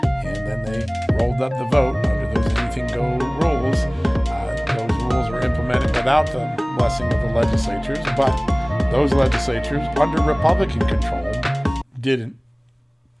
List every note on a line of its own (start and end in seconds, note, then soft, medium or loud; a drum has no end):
0.03 0.79 F1 loud
0.03 0.44 C3 medium
0.03 0.21 F5 loud
0.03 kick loud
0.03 closed hi-hat medium
0.24 1.30 F3 medium
0.24 0.64 D#5 medium
0.35 closed hi-hat medium
0.46 1.29 C3 medium
0.67 1.72 A3 medium
0.67 0.84 C#5 medium
0.67 closed hi-hat soft
0.74 1.07 F2 loud
0.74 closed hi-hat medium
0.81 closed hi-hat medium
0.88 1.06 F5 medium
0.88 closed hi-hat medium
0.95 closed hi-hat medium
1.02 closed hi-hat medium
1.09 1.19 F2 loud
1.09 1.27 D#5 medium
1.09 kick loud
1.19 1.30 F1 loud
1.19 kick medium
1.19 closed hi-hat medium
1.30 1.72 C3 medium
1.30 1.48 F5 medium
1.51 1.72 C5 medium
1.51 1.69 A5 medium
1.72 1.95 A#1 loud
1.72 2.14 C#3 medium
1.72 5.07 C#3 medium
1.72 5.07 C#4 medium
1.72 5.07 F4 medium
1.72 6.75 A#4 medium
1.72 1.90 F5 loud
1.72 2.32 C#6 loud
1.72 kick loud
1.72 closed hi-hat medium
1.93 2.03 A#2 loud
1.93 2.99 F3 medium
1.93 2.33 D#5 medium
2.04 2.27 A#1 loud
2.04 kick loud
2.04 closed hi-hat medium
2.15 2.98 C#3 medium
2.25 2.35 C#2 loud
2.36 3.37 A#1 loud
2.36 3.41 A#3 loud
2.36 2.54 C#5 medium
2.36 2.56 C6 medium
2.36 kick loud
2.36 cross-stick loud
2.36 closed hi-hat soft
2.43 kick loud
2.43 closed hi-hat medium
2.50 closed hi-hat medium
2.57 2.75 F5 medium
2.57 clap loud
2.57 closed hi-hat medium
2.78 2.96 D#5 medium
2.88 closed hi-hat medium
2.99 3.40 C#3 medium
2.99 3.17 F5 medium
3.20 4.26 C#4 medium
3.20 3.38 A#5 medium
3.20 3.40 C#6 medium
3.20 cross-stick loud
3.20 closed hi-hat medium
3.41 3.64 A#1 loud
3.41 3.82 C#3 loud
3.41 3.59 F5 loud
3.41 4.01 C#6 loud
3.41 kick loud
3.41 closed hi-hat medium
3.62 3.73 A#2 loud
3.62 4.68 F3 medium
3.62 3.86 D#5 medium
3.73 3.96 A#1 loud
3.73 kick loud
3.73 closed hi-hat medium
3.84 4.67 C#3 medium
3.94 4.04 F2 loud
4.05 4.70 A#1 loud
4.05 5.10 A#3 medium
4.05 4.23 C#5 medium
4.05 4.25 C6 medium
4.05 kick loud
4.05 cross-stick loud
4.05 closed hi-hat medium
4.15 kick loud
4.26 4.44 F5 medium
4.26 closed hi-hat medium
4.47 4.65 D#5 medium
4.57 closed hi-hat medium
4.68 4.88 C#3 loud
4.68 5.10 C#3 medium
4.68 4.86 F5 medium
4.68 clap loud
4.79 closed hi-hat medium
4.89 5.09 A1 loud
4.89 5.10 C#4 medium
4.89 5.07 A#5 medium
4.89 5.09 C#6 medium
4.89 kick loud
4.89 cross-stick loud
4.89 closed hi-hat medium
4.89 open hi-hat medium
5.00 closed hi-hat medium
5.10 5.41 D#1 loud
5.10 6.78 D#3 medium
5.10 5.51 D#3 medium
5.10 6.78 D#4 medium
5.10 11.82 F4 medium
5.10 5.28 F5 loud
5.10 5.70 D#6 loud
5.10 kick loud
5.10 closed hi-hat medium
5.32 6.37 F3 medium
5.32 5.71 D#5 medium
5.42 5.65 D#2 loud
5.42 kick loud
5.42 closed hi-hat medium
5.53 6.36 D#3 medium
5.63 5.73 C#1 loud
5.74 6.17 D#1 loud
5.74 6.79 F#3 medium
5.74 5.91 C#5 medium
5.74 5.94 C#6 medium
5.74 kick loud
5.74 cross-stick loud
5.74 closed hi-hat soft
5.81 kick loud
5.81 closed hi-hat medium
5.88 closed hi-hat medium
5.95 6.13 F5 medium
5.95 clap loud
5.95 closed hi-hat loud
6.16 6.28 F#2 loud
6.16 6.34 D#5 medium
6.26 6.37 D#1 loud
6.26 closed hi-hat medium
6.37 6.79 D#3 medium
6.37 6.55 F5 medium
6.58 6.79 D#4 medium
6.58 6.76 A#5 medium
6.58 6.78 D#6 medium
6.58 cross-stick loud
6.58 closed hi-hat medium
6.79 7.02 F1 loud
6.79 7.21 C3 medium
6.79 8.47 A3 medium
6.79 8.47 C4 medium
6.79 11.82 A4 medium
6.79 6.97 F5 loud
6.79 7.39 C6 loud
6.79 kick loud
6.79 closed hi-hat medium
7.00 7.10 F2 loud
7.00 8.06 F3 medium
7.00 7.40 D#5 medium
7.11 7.34 F1 loud
7.11 kick loud
7.11 closed hi-hat medium
7.22 8.05 C3 medium
7.32 7.42 F2 loud
7.43 8.24 F1 loud
7.43 8.48 A3 medium
7.43 7.61 C#5 medium
7.43 7.63 A#5 medium
7.43 kick loud
7.43 cross-stick loud
7.43 closed hi-hat medium
7.48 closed hi-hat medium
7.53 kick loud
7.53 closed hi-hat medium
7.59 closed hi-hat soft
7.64 7.82 F5 medium
7.64 closed hi-hat medium
7.85 8.03 D#5 medium
7.95 closed hi-hat medium
8.06 8.48 C3 medium
8.06 8.24 F5 medium
8.06 clap loud
8.17 closed hi-hat medium
8.22 closed hi-hat medium
8.27 8.47 F1 loud
8.27 8.48 C5 medium
8.27 8.45 A5 medium
8.27 8.47 C6 medium
8.27 kick loud
8.27 cross-stick loud
8.27 closed hi-hat medium
8.32 closed hi-hat medium
8.37 closed hi-hat medium
8.48 8.71 A#1 loud
8.48 8.90 C#3 medium
8.48 11.82 A#3 medium
8.48 11.82 C#4 medium
8.48 8.66 F5 loud
8.48 9.08 C#6 loud
8.48 kick loud
8.48 closed hi-hat medium
8.69 8.79 A#2 loud
8.69 9.75 F3 medium
8.69 9.09 D#5 medium
8.80 9.03 A#1 loud
8.80 kick loud
8.80 closed hi-hat medium
8.91 9.74 C#3 medium
9.01 9.11 C#2 loud
9.12 10.13 A#1 loud
9.12 10.17 A#3 medium
9.12 9.30 C#5 medium
9.12 9.32 C6 medium
9.12 kick loud
9.12 cross-stick loud
9.12 closed hi-hat soft
9.19 kick loud
9.19 closed hi-hat medium
9.26 closed hi-hat medium
9.33 9.51 F5 medium
9.33 clap loud
9.33 closed hi-hat medium
9.54 9.72 D#5 medium
9.64 closed hi-hat medium
9.75 10.16 C#3 medium
9.75 9.93 F5 medium
9.96 11.02 C#4 medium
9.96 10.14 A#5 medium
9.96 10.16 C#6 medium
9.96 cross-stick loud
9.96 closed hi-hat medium
10.17 10.40 A#1 loud
10.17 10.59 C#3 loud
10.17 10.35 F5 medium
10.17 10.77 C#6 loud
10.17 kick loud
10.17 closed hi-hat medium
10.38 10.48 A#2 loud
10.38 11.44 F3 medium
10.38 10.62 D#5 medium
10.49 10.72 A#1 loud
10.49 kick loud
10.49 closed hi-hat medium
10.60 11.43 C#3 medium
10.70 10.80 F2 loud
10.81 11.46 A#1 loud
10.81 11.82 A#3 medium
10.81 10.99 C#5 medium
10.81 11.01 C6 medium
10.81 kick loud
10.81 cross-stick loud
10.81 closed hi-hat medium
10.91 kick loud
11.02 11.20 F5 medium
11.02 closed hi-hat medium
11.23 11.41 D#5 medium
11.33 closed hi-hat medium
11.44 11.64 C#3 loud
11.44 11.82 C#3 medium
11.44 11.62 F5 medium
11.44 clap loud
11.55 closed hi-hat medium
11.65 11.82 A1 loud
11.65 11.82 C#4 medium
11.65 11.82 A#5 medium
11.65 11.82 C#6 medium
11.65 kick loud
11.65 cross-stick loud
11.65 closed hi-hat medium
11.65 open hi-hat medium
11.76 closed hi-hat medium